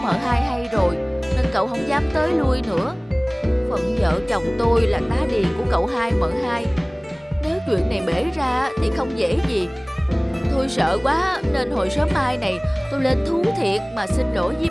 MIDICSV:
0, 0, Header, 1, 6, 480
1, 0, Start_track
1, 0, Key_signature, 1, "minor"
1, 0, Tempo, 666667
1, 553, Time_signature, 4, 2, 24, 8
1, 10573, End_track
2, 0, Start_track
2, 0, Title_t, "Vibraphone"
2, 0, Program_c, 0, 11
2, 0, Note_on_c, 0, 81, 101
2, 79, Note_on_c, 0, 77, 99
2, 84, Note_off_c, 0, 81, 0
2, 229, Note_off_c, 0, 77, 0
2, 231, Note_on_c, 0, 79, 101
2, 320, Note_off_c, 0, 79, 0
2, 331, Note_on_c, 0, 76, 93
2, 565, Note_on_c, 0, 72, 99
2, 569, Note_off_c, 0, 76, 0
2, 1292, Note_on_c, 0, 69, 83
2, 1301, Note_off_c, 0, 72, 0
2, 1530, Note_off_c, 0, 69, 0
2, 1535, Note_on_c, 0, 71, 82
2, 1748, Note_off_c, 0, 71, 0
2, 2240, Note_on_c, 0, 72, 104
2, 2389, Note_off_c, 0, 72, 0
2, 2391, Note_on_c, 0, 74, 114
2, 2479, Note_on_c, 0, 71, 110
2, 2480, Note_off_c, 0, 74, 0
2, 3201, Note_on_c, 0, 69, 91
2, 3217, Note_off_c, 0, 71, 0
2, 3444, Note_off_c, 0, 69, 0
2, 3446, Note_on_c, 0, 71, 105
2, 3551, Note_off_c, 0, 71, 0
2, 3692, Note_on_c, 0, 72, 93
2, 3835, Note_off_c, 0, 72, 0
2, 3839, Note_on_c, 0, 69, 84
2, 3916, Note_off_c, 0, 69, 0
2, 3931, Note_on_c, 0, 67, 92
2, 4060, Note_off_c, 0, 67, 0
2, 4080, Note_on_c, 0, 71, 97
2, 4380, Note_off_c, 0, 71, 0
2, 4411, Note_on_c, 0, 71, 94
2, 4649, Note_off_c, 0, 71, 0
2, 4657, Note_on_c, 0, 73, 83
2, 4760, Note_off_c, 0, 73, 0
2, 4898, Note_on_c, 0, 74, 88
2, 5336, Note_off_c, 0, 74, 0
2, 5383, Note_on_c, 0, 76, 102
2, 5861, Note_on_c, 0, 78, 106
2, 5862, Note_off_c, 0, 76, 0
2, 5963, Note_off_c, 0, 78, 0
2, 6102, Note_on_c, 0, 69, 77
2, 7019, Note_off_c, 0, 69, 0
2, 8239, Note_on_c, 0, 71, 88
2, 8475, Note_on_c, 0, 74, 95
2, 8483, Note_off_c, 0, 71, 0
2, 8953, Note_on_c, 0, 75, 82
2, 8969, Note_off_c, 0, 74, 0
2, 9197, Note_on_c, 0, 74, 91
2, 9200, Note_off_c, 0, 75, 0
2, 9688, Note_on_c, 0, 79, 101
2, 9689, Note_off_c, 0, 74, 0
2, 9904, Note_off_c, 0, 79, 0
2, 9921, Note_on_c, 0, 76, 98
2, 10055, Note_off_c, 0, 76, 0
2, 10069, Note_on_c, 0, 75, 86
2, 10573, Note_off_c, 0, 75, 0
2, 10573, End_track
3, 0, Start_track
3, 0, Title_t, "Grand piano"
3, 0, Program_c, 1, 0
3, 0, Note_on_c, 1, 57, 77
3, 0, Note_on_c, 1, 59, 73
3, 0, Note_on_c, 1, 64, 62
3, 0, Note_on_c, 1, 65, 81
3, 325, Note_off_c, 1, 57, 0
3, 330, Note_off_c, 1, 59, 0
3, 335, Note_off_c, 1, 64, 0
3, 339, Note_off_c, 1, 65, 0
3, 533, Note_on_c, 1, 57, 78
3, 542, Note_on_c, 1, 62, 71
3, 550, Note_on_c, 1, 64, 71
3, 559, Note_on_c, 1, 67, 87
3, 1084, Note_off_c, 1, 57, 0
3, 1089, Note_off_c, 1, 62, 0
3, 1092, Note_off_c, 1, 64, 0
3, 1097, Note_off_c, 1, 67, 0
3, 1264, Note_on_c, 1, 57, 78
3, 1272, Note_on_c, 1, 62, 69
3, 1281, Note_on_c, 1, 64, 72
3, 1288, Note_on_c, 1, 66, 85
3, 1539, Note_off_c, 1, 57, 0
3, 1543, Note_off_c, 1, 62, 0
3, 1548, Note_off_c, 1, 64, 0
3, 1551, Note_off_c, 1, 66, 0
3, 1647, Note_on_c, 1, 57, 77
3, 1657, Note_on_c, 1, 62, 67
3, 1664, Note_on_c, 1, 64, 69
3, 1675, Note_on_c, 1, 67, 78
3, 2248, Note_off_c, 1, 57, 0
3, 2252, Note_off_c, 1, 62, 0
3, 2256, Note_off_c, 1, 64, 0
3, 2261, Note_off_c, 1, 67, 0
3, 2463, Note_on_c, 1, 57, 80
3, 2472, Note_on_c, 1, 59, 72
3, 2480, Note_on_c, 1, 63, 74
3, 2492, Note_on_c, 1, 66, 88
3, 3009, Note_off_c, 1, 57, 0
3, 3014, Note_off_c, 1, 59, 0
3, 3017, Note_off_c, 1, 63, 0
3, 3023, Note_off_c, 1, 66, 0
3, 3184, Note_on_c, 1, 57, 75
3, 3194, Note_on_c, 1, 59, 71
3, 3202, Note_on_c, 1, 63, 77
3, 3216, Note_on_c, 1, 66, 87
3, 3459, Note_off_c, 1, 57, 0
3, 3464, Note_off_c, 1, 59, 0
3, 3468, Note_off_c, 1, 63, 0
3, 3475, Note_off_c, 1, 66, 0
3, 3567, Note_on_c, 1, 57, 75
3, 3575, Note_on_c, 1, 59, 70
3, 3585, Note_on_c, 1, 60, 56
3, 3593, Note_on_c, 1, 66, 87
3, 3619, Note_off_c, 1, 60, 0
3, 3635, Note_on_c, 1, 63, 78
3, 4168, Note_off_c, 1, 57, 0
3, 4171, Note_off_c, 1, 59, 0
3, 4180, Note_off_c, 1, 66, 0
3, 4202, Note_off_c, 1, 63, 0
3, 4384, Note_on_c, 1, 55, 67
3, 4396, Note_on_c, 1, 59, 66
3, 4406, Note_on_c, 1, 62, 63
3, 4415, Note_on_c, 1, 66, 76
3, 5098, Note_off_c, 1, 55, 0
3, 5104, Note_off_c, 1, 59, 0
3, 5109, Note_off_c, 1, 62, 0
3, 5113, Note_off_c, 1, 66, 0
3, 5582, Note_on_c, 1, 55, 70
3, 5593, Note_on_c, 1, 59, 61
3, 5602, Note_on_c, 1, 62, 65
3, 5610, Note_on_c, 1, 66, 81
3, 6129, Note_off_c, 1, 55, 0
3, 6134, Note_off_c, 1, 59, 0
3, 6139, Note_off_c, 1, 62, 0
3, 6143, Note_off_c, 1, 66, 0
3, 6308, Note_on_c, 1, 53, 68
3, 6316, Note_on_c, 1, 57, 67
3, 6326, Note_on_c, 1, 60, 69
3, 6336, Note_on_c, 1, 64, 79
3, 7020, Note_off_c, 1, 53, 0
3, 7024, Note_off_c, 1, 57, 0
3, 7029, Note_off_c, 1, 60, 0
3, 7034, Note_off_c, 1, 64, 0
3, 7258, Note_on_c, 1, 53, 91
3, 7269, Note_on_c, 1, 57, 81
3, 7277, Note_on_c, 1, 59, 83
3, 7286, Note_on_c, 1, 64, 96
3, 7469, Note_off_c, 1, 53, 0
3, 7474, Note_off_c, 1, 57, 0
3, 7478, Note_off_c, 1, 59, 0
3, 7483, Note_off_c, 1, 64, 0
3, 7495, Note_on_c, 1, 53, 82
3, 7505, Note_on_c, 1, 57, 73
3, 7514, Note_on_c, 1, 59, 70
3, 7525, Note_on_c, 1, 65, 90
3, 7752, Note_on_c, 1, 67, 55
3, 7757, Note_on_c, 1, 64, 54
3, 7759, Note_off_c, 1, 65, 0
3, 7894, Note_off_c, 1, 67, 0
3, 7896, Note_off_c, 1, 64, 0
3, 7904, Note_on_c, 1, 71, 69
3, 7907, Note_on_c, 1, 67, 59
3, 7990, Note_off_c, 1, 71, 0
3, 7991, Note_on_c, 1, 69, 65
3, 7992, Note_off_c, 1, 67, 0
3, 7998, Note_on_c, 1, 65, 56
3, 8045, Note_off_c, 1, 53, 0
3, 8050, Note_off_c, 1, 57, 0
3, 8055, Note_off_c, 1, 59, 0
3, 8133, Note_off_c, 1, 69, 0
3, 8137, Note_off_c, 1, 65, 0
3, 8146, Note_on_c, 1, 67, 58
3, 8150, Note_on_c, 1, 64, 47
3, 8218, Note_on_c, 1, 55, 75
3, 8225, Note_on_c, 1, 57, 63
3, 8235, Note_off_c, 1, 64, 0
3, 8237, Note_on_c, 1, 62, 65
3, 8246, Note_on_c, 1, 64, 75
3, 8372, Note_off_c, 1, 67, 0
3, 8935, Note_off_c, 1, 55, 0
3, 8938, Note_off_c, 1, 57, 0
3, 8944, Note_off_c, 1, 62, 0
3, 8949, Note_off_c, 1, 64, 0
3, 9422, Note_on_c, 1, 55, 74
3, 9428, Note_on_c, 1, 57, 69
3, 9438, Note_on_c, 1, 62, 66
3, 9448, Note_on_c, 1, 67, 77
3, 9969, Note_off_c, 1, 55, 0
3, 9972, Note_off_c, 1, 57, 0
3, 9977, Note_off_c, 1, 62, 0
3, 9982, Note_off_c, 1, 67, 0
3, 10142, Note_on_c, 1, 54, 68
3, 10151, Note_on_c, 1, 57, 66
3, 10160, Note_on_c, 1, 59, 65
3, 10169, Note_on_c, 1, 63, 80
3, 10573, Note_off_c, 1, 54, 0
3, 10573, Note_off_c, 1, 57, 0
3, 10573, Note_off_c, 1, 59, 0
3, 10573, Note_off_c, 1, 63, 0
3, 10573, End_track
4, 0, Start_track
4, 0, Title_t, "Upright bass"
4, 0, Program_c, 2, 32
4, 72, Note_on_c, 2, 35, 85
4, 442, Note_off_c, 2, 35, 0
4, 558, Note_on_c, 2, 36, 111
4, 1012, Note_off_c, 2, 36, 0
4, 1034, Note_on_c, 2, 38, 109
4, 1489, Note_off_c, 2, 38, 0
4, 1515, Note_on_c, 2, 40, 98
4, 1742, Note_off_c, 2, 40, 0
4, 1756, Note_on_c, 2, 38, 99
4, 1983, Note_off_c, 2, 38, 0
4, 1998, Note_on_c, 2, 34, 90
4, 2364, Note_off_c, 2, 34, 0
4, 2476, Note_on_c, 2, 35, 117
4, 2931, Note_off_c, 2, 35, 0
4, 2957, Note_on_c, 2, 30, 110
4, 3411, Note_off_c, 2, 30, 0
4, 3439, Note_on_c, 2, 30, 97
4, 3892, Note_off_c, 2, 30, 0
4, 3917, Note_on_c, 2, 39, 87
4, 4284, Note_off_c, 2, 39, 0
4, 4396, Note_on_c, 2, 40, 97
4, 4764, Note_off_c, 2, 40, 0
4, 4877, Note_on_c, 2, 38, 100
4, 5331, Note_off_c, 2, 38, 0
4, 5352, Note_on_c, 2, 42, 102
4, 5721, Note_off_c, 2, 42, 0
4, 5837, Note_on_c, 2, 37, 94
4, 6204, Note_off_c, 2, 37, 0
4, 6318, Note_on_c, 2, 38, 104
4, 6685, Note_off_c, 2, 38, 0
4, 6792, Note_on_c, 2, 36, 99
4, 7249, Note_off_c, 2, 36, 0
4, 7283, Note_on_c, 2, 31, 103
4, 7647, Note_off_c, 2, 31, 0
4, 7754, Note_on_c, 2, 35, 77
4, 8122, Note_off_c, 2, 35, 0
4, 8238, Note_on_c, 2, 36, 99
4, 8604, Note_off_c, 2, 36, 0
4, 8710, Note_on_c, 2, 31, 101
4, 9167, Note_off_c, 2, 31, 0
4, 9191, Note_on_c, 2, 33, 97
4, 9561, Note_off_c, 2, 33, 0
4, 9671, Note_on_c, 2, 34, 85
4, 10041, Note_off_c, 2, 34, 0
4, 10154, Note_on_c, 2, 35, 100
4, 10523, Note_off_c, 2, 35, 0
4, 10573, End_track
5, 0, Start_track
5, 0, Title_t, "Muted upright bass strokes"
5, 468, Note_on_c, 9, 29, 48
5, 540, Note_off_c, 9, 29, 0
5, 2390, Note_on_c, 9, 29, 48
5, 2462, Note_off_c, 9, 29, 0
5, 4308, Note_on_c, 9, 29, 46
5, 4380, Note_off_c, 9, 29, 0
5, 4789, Note_on_c, 9, 29, 48
5, 4861, Note_off_c, 9, 29, 0
5, 5745, Note_on_c, 9, 29, 45
5, 5817, Note_off_c, 9, 29, 0
5, 6226, Note_on_c, 9, 29, 48
5, 6298, Note_off_c, 9, 29, 0
5, 6709, Note_on_c, 9, 29, 49
5, 6781, Note_off_c, 9, 29, 0
5, 7663, Note_on_c, 9, 29, 49
5, 7735, Note_off_c, 9, 29, 0
5, 8144, Note_on_c, 9, 29, 47
5, 8216, Note_off_c, 9, 29, 0
5, 8627, Note_on_c, 9, 29, 48
5, 8699, Note_off_c, 9, 29, 0
5, 9579, Note_on_c, 9, 29, 44
5, 9651, Note_off_c, 9, 29, 0
5, 10062, Note_on_c, 9, 29, 44
5, 10134, Note_off_c, 9, 29, 0
5, 10547, Note_on_c, 9, 29, 50
5, 10573, Note_off_c, 9, 29, 0
5, 10573, End_track
6, 0, Start_track
6, 0, Title_t, "Drums"
6, 82, Note_on_c, 9, 44, 52
6, 82, Note_on_c, 9, 51, 78
6, 83, Note_on_c, 9, 38, 119
6, 154, Note_off_c, 9, 44, 0
6, 154, Note_off_c, 9, 51, 0
6, 155, Note_off_c, 9, 38, 0
6, 226, Note_on_c, 9, 36, 109
6, 298, Note_off_c, 9, 36, 0
6, 465, Note_on_c, 9, 51, 74
6, 537, Note_off_c, 9, 51, 0
6, 555, Note_on_c, 9, 36, 102
6, 555, Note_on_c, 9, 51, 77
6, 627, Note_off_c, 9, 36, 0
6, 627, Note_off_c, 9, 51, 0
6, 945, Note_on_c, 9, 51, 61
6, 948, Note_on_c, 9, 36, 96
6, 957, Note_on_c, 9, 38, 34
6, 1017, Note_off_c, 9, 51, 0
6, 1020, Note_off_c, 9, 36, 0
6, 1029, Note_off_c, 9, 38, 0
6, 1032, Note_on_c, 9, 44, 54
6, 1032, Note_on_c, 9, 51, 77
6, 1040, Note_on_c, 9, 38, 116
6, 1104, Note_off_c, 9, 44, 0
6, 1104, Note_off_c, 9, 51, 0
6, 1112, Note_off_c, 9, 38, 0
6, 1283, Note_on_c, 9, 38, 36
6, 1355, Note_off_c, 9, 38, 0
6, 1418, Note_on_c, 9, 51, 57
6, 1425, Note_on_c, 9, 36, 86
6, 1490, Note_off_c, 9, 51, 0
6, 1497, Note_off_c, 9, 36, 0
6, 1514, Note_on_c, 9, 51, 87
6, 1586, Note_off_c, 9, 51, 0
6, 1753, Note_on_c, 9, 36, 82
6, 1825, Note_off_c, 9, 36, 0
6, 1897, Note_on_c, 9, 51, 77
6, 1969, Note_off_c, 9, 51, 0
6, 1997, Note_on_c, 9, 38, 121
6, 1997, Note_on_c, 9, 44, 57
6, 1997, Note_on_c, 9, 51, 70
6, 2069, Note_off_c, 9, 38, 0
6, 2069, Note_off_c, 9, 44, 0
6, 2069, Note_off_c, 9, 51, 0
6, 2236, Note_on_c, 9, 36, 95
6, 2308, Note_off_c, 9, 36, 0
6, 2379, Note_on_c, 9, 51, 72
6, 2451, Note_off_c, 9, 51, 0
6, 2474, Note_on_c, 9, 36, 109
6, 2474, Note_on_c, 9, 51, 69
6, 2546, Note_off_c, 9, 36, 0
6, 2546, Note_off_c, 9, 51, 0
6, 2858, Note_on_c, 9, 51, 65
6, 2867, Note_on_c, 9, 36, 101
6, 2930, Note_off_c, 9, 51, 0
6, 2939, Note_off_c, 9, 36, 0
6, 2950, Note_on_c, 9, 44, 53
6, 2950, Note_on_c, 9, 51, 72
6, 2957, Note_on_c, 9, 38, 125
6, 3022, Note_off_c, 9, 44, 0
6, 3022, Note_off_c, 9, 51, 0
6, 3029, Note_off_c, 9, 38, 0
6, 3335, Note_on_c, 9, 51, 62
6, 3344, Note_on_c, 9, 36, 83
6, 3407, Note_off_c, 9, 51, 0
6, 3416, Note_off_c, 9, 36, 0
6, 3433, Note_on_c, 9, 51, 90
6, 3437, Note_on_c, 9, 36, 116
6, 3505, Note_off_c, 9, 51, 0
6, 3509, Note_off_c, 9, 36, 0
6, 3595, Note_on_c, 9, 38, 40
6, 3667, Note_off_c, 9, 38, 0
6, 3672, Note_on_c, 9, 36, 79
6, 3744, Note_off_c, 9, 36, 0
6, 3812, Note_on_c, 9, 51, 72
6, 3884, Note_off_c, 9, 51, 0
6, 3914, Note_on_c, 9, 44, 53
6, 3914, Note_on_c, 9, 51, 78
6, 3915, Note_on_c, 9, 38, 109
6, 3986, Note_off_c, 9, 44, 0
6, 3986, Note_off_c, 9, 51, 0
6, 3987, Note_off_c, 9, 38, 0
6, 4064, Note_on_c, 9, 36, 94
6, 4136, Note_off_c, 9, 36, 0
6, 4294, Note_on_c, 9, 51, 73
6, 4366, Note_off_c, 9, 51, 0
6, 4394, Note_on_c, 9, 36, 107
6, 4394, Note_on_c, 9, 51, 68
6, 4466, Note_off_c, 9, 36, 0
6, 4466, Note_off_c, 9, 51, 0
6, 4627, Note_on_c, 9, 51, 49
6, 4699, Note_off_c, 9, 51, 0
6, 4781, Note_on_c, 9, 51, 45
6, 4788, Note_on_c, 9, 36, 86
6, 4793, Note_on_c, 9, 38, 33
6, 4853, Note_off_c, 9, 51, 0
6, 4860, Note_off_c, 9, 36, 0
6, 4865, Note_off_c, 9, 38, 0
6, 4872, Note_on_c, 9, 44, 52
6, 4872, Note_on_c, 9, 51, 67
6, 4879, Note_on_c, 9, 38, 115
6, 4944, Note_off_c, 9, 44, 0
6, 4944, Note_off_c, 9, 51, 0
6, 4951, Note_off_c, 9, 38, 0
6, 5106, Note_on_c, 9, 51, 50
6, 5121, Note_on_c, 9, 38, 35
6, 5178, Note_off_c, 9, 51, 0
6, 5193, Note_off_c, 9, 38, 0
6, 5266, Note_on_c, 9, 36, 72
6, 5338, Note_off_c, 9, 36, 0
6, 5352, Note_on_c, 9, 51, 84
6, 5424, Note_off_c, 9, 51, 0
6, 5518, Note_on_c, 9, 38, 34
6, 5590, Note_off_c, 9, 38, 0
6, 5594, Note_on_c, 9, 36, 81
6, 5601, Note_on_c, 9, 51, 61
6, 5666, Note_off_c, 9, 36, 0
6, 5673, Note_off_c, 9, 51, 0
6, 5844, Note_on_c, 9, 38, 106
6, 5844, Note_on_c, 9, 44, 46
6, 5844, Note_on_c, 9, 51, 70
6, 5916, Note_off_c, 9, 38, 0
6, 5916, Note_off_c, 9, 44, 0
6, 5916, Note_off_c, 9, 51, 0
6, 6071, Note_on_c, 9, 51, 69
6, 6143, Note_off_c, 9, 51, 0
6, 6221, Note_on_c, 9, 51, 52
6, 6293, Note_off_c, 9, 51, 0
6, 6314, Note_on_c, 9, 51, 73
6, 6315, Note_on_c, 9, 36, 97
6, 6386, Note_off_c, 9, 51, 0
6, 6387, Note_off_c, 9, 36, 0
6, 6552, Note_on_c, 9, 51, 53
6, 6624, Note_off_c, 9, 51, 0
6, 6702, Note_on_c, 9, 51, 41
6, 6709, Note_on_c, 9, 36, 88
6, 6715, Note_on_c, 9, 38, 31
6, 6774, Note_off_c, 9, 51, 0
6, 6781, Note_off_c, 9, 36, 0
6, 6787, Note_off_c, 9, 38, 0
6, 6790, Note_on_c, 9, 44, 48
6, 6790, Note_on_c, 9, 51, 68
6, 6798, Note_on_c, 9, 38, 113
6, 6862, Note_off_c, 9, 44, 0
6, 6862, Note_off_c, 9, 51, 0
6, 6870, Note_off_c, 9, 38, 0
6, 7028, Note_on_c, 9, 51, 48
6, 7100, Note_off_c, 9, 51, 0
6, 7186, Note_on_c, 9, 36, 84
6, 7258, Note_off_c, 9, 36, 0
6, 7280, Note_on_c, 9, 36, 99
6, 7280, Note_on_c, 9, 51, 79
6, 7352, Note_off_c, 9, 36, 0
6, 7352, Note_off_c, 9, 51, 0
6, 7440, Note_on_c, 9, 38, 35
6, 7512, Note_off_c, 9, 38, 0
6, 7515, Note_on_c, 9, 36, 81
6, 7523, Note_on_c, 9, 51, 61
6, 7587, Note_off_c, 9, 36, 0
6, 7595, Note_off_c, 9, 51, 0
6, 7766, Note_on_c, 9, 44, 48
6, 7766, Note_on_c, 9, 51, 77
6, 7767, Note_on_c, 9, 38, 112
6, 7838, Note_off_c, 9, 44, 0
6, 7838, Note_off_c, 9, 51, 0
6, 7839, Note_off_c, 9, 38, 0
6, 7996, Note_on_c, 9, 51, 73
6, 8068, Note_off_c, 9, 51, 0
6, 8145, Note_on_c, 9, 51, 48
6, 8217, Note_off_c, 9, 51, 0
6, 8234, Note_on_c, 9, 36, 100
6, 8235, Note_on_c, 9, 51, 68
6, 8306, Note_off_c, 9, 36, 0
6, 8307, Note_off_c, 9, 51, 0
6, 8468, Note_on_c, 9, 51, 49
6, 8540, Note_off_c, 9, 51, 0
6, 8618, Note_on_c, 9, 51, 42
6, 8624, Note_on_c, 9, 36, 96
6, 8630, Note_on_c, 9, 38, 33
6, 8690, Note_off_c, 9, 51, 0
6, 8696, Note_off_c, 9, 36, 0
6, 8702, Note_off_c, 9, 38, 0
6, 8710, Note_on_c, 9, 44, 51
6, 8710, Note_on_c, 9, 51, 72
6, 8718, Note_on_c, 9, 38, 107
6, 8782, Note_off_c, 9, 44, 0
6, 8782, Note_off_c, 9, 51, 0
6, 8790, Note_off_c, 9, 38, 0
6, 8943, Note_on_c, 9, 51, 50
6, 8958, Note_on_c, 9, 38, 34
6, 9015, Note_off_c, 9, 51, 0
6, 9030, Note_off_c, 9, 38, 0
6, 9102, Note_on_c, 9, 36, 83
6, 9174, Note_off_c, 9, 36, 0
6, 9186, Note_on_c, 9, 51, 78
6, 9258, Note_off_c, 9, 51, 0
6, 9352, Note_on_c, 9, 38, 35
6, 9424, Note_off_c, 9, 38, 0
6, 9429, Note_on_c, 9, 36, 83
6, 9435, Note_on_c, 9, 51, 63
6, 9501, Note_off_c, 9, 36, 0
6, 9507, Note_off_c, 9, 51, 0
6, 9674, Note_on_c, 9, 44, 50
6, 9674, Note_on_c, 9, 51, 70
6, 9675, Note_on_c, 9, 38, 115
6, 9746, Note_off_c, 9, 44, 0
6, 9746, Note_off_c, 9, 51, 0
6, 9747, Note_off_c, 9, 38, 0
6, 9909, Note_on_c, 9, 51, 72
6, 9981, Note_off_c, 9, 51, 0
6, 10056, Note_on_c, 9, 51, 47
6, 10128, Note_off_c, 9, 51, 0
6, 10151, Note_on_c, 9, 51, 67
6, 10153, Note_on_c, 9, 36, 101
6, 10223, Note_off_c, 9, 51, 0
6, 10225, Note_off_c, 9, 36, 0
6, 10388, Note_on_c, 9, 51, 50
6, 10460, Note_off_c, 9, 51, 0
6, 10537, Note_on_c, 9, 51, 41
6, 10546, Note_on_c, 9, 36, 92
6, 10550, Note_on_c, 9, 38, 31
6, 10573, Note_off_c, 9, 36, 0
6, 10573, Note_off_c, 9, 38, 0
6, 10573, Note_off_c, 9, 51, 0
6, 10573, End_track
0, 0, End_of_file